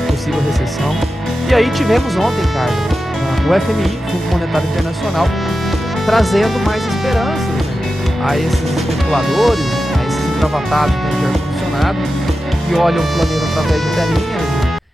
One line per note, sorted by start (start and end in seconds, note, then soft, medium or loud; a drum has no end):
0.00 0.30 G#3 soft
0.00 0.31 B3 soft
0.00 1.25 B3 medium
0.00 0.32 E4 medium
0.00 0.31 G#4 medium
0.09 0.29 G#1 medium
0.09 0.55 E4 medium
0.09 kick loud
0.09 snare medium
0.09 closed hi-hat medium
0.31 0.53 G#1 medium
0.31 0.54 E3 medium
0.31 0.55 G#3 medium
0.31 0.56 B3 medium
0.31 0.56 E4 medium
0.31 0.78 G#4 medium
0.31 open hi-hat medium
0.55 0.76 A1 medium
0.55 0.78 E3 medium
0.55 0.79 G#3 medium
0.55 0.80 B3 medium
0.55 0.67 D4 medium
0.55 0.81 E4 medium
0.55 kick loud
0.55 closed hi-hat medium
0.67 1.02 E4 soft
0.78 1.00 G#1 medium
0.78 1.25 E3 medium
0.78 1.25 G#3 medium
0.78 1.26 B3 medium
0.78 1.28 E4 medium
0.78 0.91 F#4 medium
0.78 open hi-hat medium
0.91 1.54 G#4 soft
1.01 1.23 G#1 medium
1.01 1.96 E4 medium
1.01 kick loud
1.01 snare loud
1.01 closed hi-hat medium
1.25 1.47 E1 medium
1.25 1.49 E3 medium
1.25 1.50 G#3 medium
1.25 1.49 B3 medium
1.25 1.50 B3 medium
1.25 1.50 E4 medium
1.25 open hi-hat medium
1.49 1.70 F#1 medium
1.49 1.85 F#2 medium
1.49 1.85 C#3 medium
1.49 1.86 E3 medium
1.49 1.85 A3 medium
1.49 1.72 C#4 medium
1.49 2.21 E4 medium
1.49 1.84 E4 medium
1.49 kick medium
1.49 closed hi-hat medium
1.73 1.94 F#1 medium
1.73 3.13 C#4 medium
1.73 open hi-hat medium
1.85 2.20 E3 soft
1.85 2.21 A3 soft
1.85 2.20 E4 soft
1.96 2.17 E1 medium
1.96 2.43 E4 medium
1.96 kick loud
1.96 snare medium
1.96 closed hi-hat medium
2.20 2.41 F#1 medium
2.20 2.44 F#2 medium
2.20 2.43 C#3 medium
2.20 2.44 E3 medium
2.20 2.45 A3 medium
2.20 2.45 E4 medium
2.20 2.69 A4 loud
2.20 2.65 A4 medium
2.20 open hi-hat medium
2.43 2.64 G#1 medium
2.43 2.66 C#3 soft
2.43 2.67 E3 medium
2.43 2.67 A3 medium
2.43 2.90 E4 medium
2.43 2.68 E4 medium
2.43 kick loud
2.43 closed hi-hat medium
2.66 2.88 F#1 medium
2.66 3.12 C#3 medium
2.66 3.14 E3 medium
2.66 3.14 A3 medium
2.66 3.16 E4 medium
2.66 2.89 G#4 medium
2.66 4.06 A4 medium
2.66 open hi-hat medium
2.89 3.11 E1 medium
2.89 3.83 E4 medium
2.89 3.15 F#4 medium
2.89 kick loud
2.89 snare loud
2.89 closed hi-hat medium
3.13 3.34 E1 medium
3.13 3.37 C#3 medium
3.13 3.37 E3 medium
3.13 3.38 A3 medium
3.13 3.36 C#4 medium
3.13 3.84 E4 medium
3.13 3.38 E4 medium
3.13 open hi-hat medium
3.37 3.58 F#1 medium
3.37 3.73 F#2 medium
3.37 3.73 C#3 medium
3.37 3.73 E3 medium
3.37 3.73 A3 medium
3.37 3.59 C#4 medium
3.37 3.71 E4 medium
3.37 kick medium
3.37 closed hi-hat medium
3.60 3.82 F#1 medium
3.60 5.00 C#4 medium
3.60 open hi-hat medium
3.73 4.07 E3 soft
3.73 4.07 A3 soft
3.73 4.08 E4 medium
3.84 4.05 B1 medium
3.84 4.30 E4 medium
3.84 kick medium
3.84 snare loud
3.84 closed hi-hat medium
4.07 4.28 A1 medium
4.07 4.31 F#2 medium
4.07 4.30 C#3 medium
4.07 4.30 E3 medium
4.07 4.32 A3 medium
4.07 4.32 E4 medium
4.07 4.53 A4 medium
4.07 open hi-hat medium
4.31 4.52 A1 medium
4.31 4.54 C#3 medium
4.31 4.55 E3 medium
4.31 4.56 A3 medium
4.31 4.77 E4 medium
4.31 4.56 E4 medium
4.31 kick loud
4.31 closed hi-hat medium
4.54 4.75 F#1 medium
4.54 5.00 C#3 medium
4.54 5.02 E3 medium
4.54 5.02 A3 medium
4.54 5.04 E4 medium
4.54 5.30 A4 medium
4.54 open hi-hat medium
4.78 4.98 G#1 medium
4.78 5.95 E4 medium
4.78 kick loud
4.78 snare loud
4.78 closed hi-hat medium
5.01 5.22 F#1 medium
5.01 5.24 C#3 medium
5.01 5.24 E3 medium
5.01 5.25 A3 medium
5.01 5.29 C#4 medium
5.01 5.26 E4 medium
5.01 open hi-hat medium
5.24 5.46 E1 medium
5.24 5.60 E3 medium
5.24 5.47 G3 medium
5.24 5.61 G3 medium
5.24 5.60 B3 medium
5.24 5.96 E4 medium
5.24 5.59 F#4 medium
5.24 kick medium
5.24 closed hi-hat medium
5.48 5.69 E1 medium
5.48 6.87 G3 medium
5.48 open hi-hat medium
5.60 5.94 G3 soft
5.60 5.95 B3 soft
5.60 5.95 F#4 soft
5.72 5.92 F#1 medium
5.72 6.18 B3 medium
5.72 kick loud
5.72 snare loud
5.72 closed hi-hat medium
5.94 6.16 G1 medium
5.94 6.18 E3 medium
5.94 6.19 G3 medium
5.94 6.19 B3 medium
5.94 6.42 F#4 medium
5.94 6.20 F#4 medium
5.94 6.41 A4 loud
5.94 open hi-hat medium
6.19 6.39 A1 medium
6.19 6.42 E3 soft
6.19 6.43 G3 medium
6.19 6.65 B3 medium
6.19 6.44 B3 medium
6.19 6.44 F#4 medium
6.19 kick loud
6.19 closed hi-hat medium
6.41 6.62 G1 medium
6.41 6.88 E3 medium
6.41 6.89 G3 medium
6.41 6.91 B3 medium
6.41 6.54 E4 medium
6.41 6.66 G4 medium
6.41 open hi-hat medium
6.46 6.92 F#4 medium
6.65 6.86 F#1 medium
6.65 6.77 A3 medium
6.65 6.90 A4 medium
6.65 kick loud
6.65 snare loud
6.65 closed hi-hat medium
6.78 7.59 B3 soft
6.89 7.09 F#1 medium
6.89 7.13 E3 medium
6.89 7.11 G3 medium
6.89 7.13 G3 medium
6.89 7.14 B3 medium
6.89 7.59 G4 medium
6.89 open hi-hat medium
6.93 7.14 F#4 medium
7.12 7.33 E1 medium
7.12 7.49 E3 medium
7.12 7.34 G3 medium
7.12 7.49 G3 medium
7.12 7.48 B3 medium
7.12 kick medium
7.12 closed hi-hat medium
7.35 7.57 E1 medium
7.35 8.75 G3 medium
7.35 open hi-hat medium
7.48 7.83 G3 soft
7.48 7.84 B3 medium
7.48 7.83 F#4 medium
7.59 7.80 A1 medium
7.59 7.71 A3 medium
7.59 kick medium
7.59 snare loud
7.59 closed hi-hat medium
7.71 8.05 B3 soft
7.82 8.03 G1 medium
7.82 8.06 E3 medium
7.82 8.07 G3 medium
7.82 8.07 B3 medium
7.82 8.29 F#4 medium
7.82 8.08 F#4 medium
7.82 open hi-hat medium
8.06 8.26 G1 medium
8.06 8.29 E3 medium
8.06 8.30 G3 medium
8.06 8.52 B3 medium
8.06 8.31 B3 medium
8.06 8.32 F#4 medium
8.06 kick loud
8.06 closed hi-hat medium
8.29 8.50 E1 medium
8.29 8.76 E3 medium
8.29 8.76 G3 medium
8.29 8.78 B3 medium
8.29 9.00 F#4 medium
8.29 open hi-hat medium
8.33 8.79 F#4 medium
8.53 8.73 F#1 medium
8.53 9.05 B3 medium
8.53 kick loud
8.53 snare soft
8.65 snare medium
8.77 8.97 E1 medium
8.77 9.00 E3 medium
8.77 8.99 G3 medium
8.77 9.01 G3 medium
8.77 9.01 B3 medium
8.77 9.02 F#4 medium
8.77 snare medium
8.89 snare medium
9.00 9.20 D2 medium
9.00 9.23 D3 medium
9.00 9.23 F#3 medium
9.00 9.24 A3 medium
9.00 9.69 C#4 medium
9.00 9.24 C#4 medium
9.00 9.25 F#4 medium
9.00 9.95 C#5 loud
9.00 kick loud
9.00 crash medium
9.23 9.44 D2 medium
9.23 9.70 D3 medium
9.23 9.94 F#3 medium
9.23 9.71 A3 medium
9.23 9.72 C#4 medium
9.23 9.73 F#4 medium
9.23 open hi-hat medium
9.47 9.67 A1 medium
9.47 10.16 A3 medium
9.47 kick medium
9.47 snare loud
9.47 closed hi-hat medium
9.70 9.91 B1 medium
9.70 9.93 D3 medium
9.70 9.94 A3 medium
9.70 10.40 C#4 medium
9.70 9.95 C#4 medium
9.70 9.95 F#4 medium
9.70 open hi-hat medium
9.94 10.15 C#2 medium
9.94 10.17 D3 medium
9.94 10.62 F#3 medium
9.94 10.17 A3 medium
9.94 10.18 C#4 medium
9.94 10.18 F#4 medium
9.94 10.43 A4 medium
9.94 kick loud
9.94 closed hi-hat medium
10.17 10.57 D2 medium
10.17 10.53 D3 medium
10.17 10.92 A3 medium
10.17 10.53 A3 medium
10.17 10.53 C#4 medium
10.17 10.51 F#4 medium
10.17 open hi-hat medium
10.40 10.52 B3 medium
10.40 10.66 G#4 medium
10.40 kick loud
10.40 snare loud
10.40 closed hi-hat medium
10.52 10.89 A3 soft
10.52 10.87 C#4 medium
10.52 10.89 C#4 soft
10.52 10.88 F#4 medium
10.63 10.85 A1 medium
10.63 10.86 F#3 medium
10.63 11.58 F#4 medium
10.63 open hi-hat medium
10.87 11.08 B1 medium
10.87 11.09 F#3 medium
10.87 11.12 B3 medium
10.87 11.57 D4 medium
10.87 11.12 D4 medium
10.87 11.13 F#4 medium
10.87 kick medium
10.87 closed hi-hat medium
10.92 11.13 C#5 medium
11.11 11.31 B1 medium
11.11 11.59 B2 medium
11.11 11.80 F#3 medium
11.11 11.59 F#3 medium
11.11 11.57 B3 medium
11.11 11.59 D4 medium
11.11 11.59 F#4 medium
11.11 11.60 C#5 medium
11.11 open hi-hat medium
11.34 11.55 F#1 medium
11.34 12.04 C#4 medium
11.34 kick loud
11.34 snare loud
11.34 closed hi-hat medium
11.57 11.78 A1 medium
11.57 11.81 B3 medium
11.57 12.28 D4 medium
11.57 11.82 D4 medium
11.57 11.83 F#4 medium
11.57 open hi-hat medium
11.61 11.83 C#5 medium
11.81 12.02 B1 medium
11.81 12.51 F#3 medium
11.81 12.05 B3 medium
11.81 12.06 D4 medium
11.81 12.06 F#4 medium
11.81 12.06 C#5 medium
11.81 kick loud
11.81 closed hi-hat medium
12.05 12.25 C#2 medium
12.05 12.40 B2 medium
12.05 12.41 F#3 medium
12.05 12.41 B3 medium
12.05 12.56 C#4 medium
12.05 12.41 D4 medium
12.05 12.40 F#4 medium
12.05 12.39 C#5 medium
12.05 open hi-hat medium
12.28 12.48 D2 medium
12.28 12.75 D4 medium
12.28 kick loud
12.28 snare loud
12.28 closed hi-hat medium
12.40 12.52 B3 soft
12.40 12.52 D4 soft
12.40 12.52 F#4 medium
12.40 12.52 C#5 medium
12.51 12.92 D2 loud
12.51 12.98 D3 medium
12.51 12.73 F3 medium
12.51 12.99 A3 medium
12.51 12.99 F4 medium
12.51 12.99 A4 loud
12.51 kick loud
12.51 open hi-hat medium
12.74 12.97 F3 medium
12.74 13.45 E4 medium
12.74 13.67 D5 loud
12.74 closed hi-hat medium
12.98 13.19 D2 medium
12.98 13.46 D3 medium
12.98 13.68 F3 medium
12.98 13.46 A3 medium
12.98 13.46 F4 medium
12.98 13.47 A4 medium
12.98 open hi-hat medium
13.22 13.42 A1 medium
13.22 13.91 A3 medium
13.22 kick loud
13.22 snare loud
13.22 closed hi-hat medium
13.45 13.66 F1 medium
13.45 13.67 E3 medium
13.45 13.68 A3 medium
13.45 14.15 E4 medium
13.45 13.69 F4 medium
13.45 13.70 A4 medium
13.45 open hi-hat medium
13.66 13.89 G#1 medium
13.66 13.92 E3 medium
13.66 14.37 F3 medium
13.66 14.14 B4 loud
13.66 kick loud
13.70 13.92 A3 medium
13.70 13.92 F4 medium
13.70 13.92 A4 medium
13.70 closed hi-hat medium
13.92 14.32 A1 medium
13.92 14.27 D3 medium
13.92 14.67 A3 medium
13.92 14.28 A3 medium
13.92 14.27 F4 medium
13.92 14.26 A4 medium
13.92 open hi-hat medium
14.12 14.67 E4 medium
14.12 14.37 A4 medium
14.12 kick loud
14.12 closed hi-hat medium
14.17 snare loud
14.28 14.63 A3 soft
14.28 14.63 F4 soft
14.28 14.62 A4 medium
14.36 14.62 D2 medium
14.36 14.61 F3 medium
14.36 14.79 G#4 medium
14.36 open hi-hat medium
14.62 14.79 E2 loud
14.62 14.79 E3 medium
14.62 14.79 B3 medium
14.62 14.79 E4 medium
14.62 14.79 G#4 medium
14.62 kick loud
14.62 closed hi-hat medium